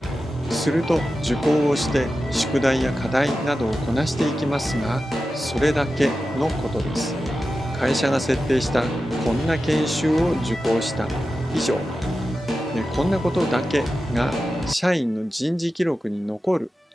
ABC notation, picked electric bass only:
X:1
M:4/4
L:1/8
Q:"Swing" 1/4=130
K:Em
V:1 name="Picked electric bass" clef=bass
E,,,2 G,,, E,,, G,,, A,,, ^A,,, =A,,, | E,,,2 G,,, E,,, B,,, z2 E,,, | E,,,2 G,,, E,,, B,,, z2 E,,, | E,,,2 G,,, E,,, G,,, A,,, ^A,,, =A,,, |
E,,,2 G,,, E,,, G,,, A,,, ^A,,, =A,,, | E,,,2 G,,, E,,, B,,, z2 E,,, | E,,,2 G,,, E,,, B,,, z2 E,,, | E,,,2 G,,, E,,, G,,, A,,, ^A,,, =A,,, |]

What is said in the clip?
すると受講をして宿題や課題などをこなしていきますが、それだけのことです。会社が設定したこんな研修を受講した以上、こんなことだけが社員の人事記録に残る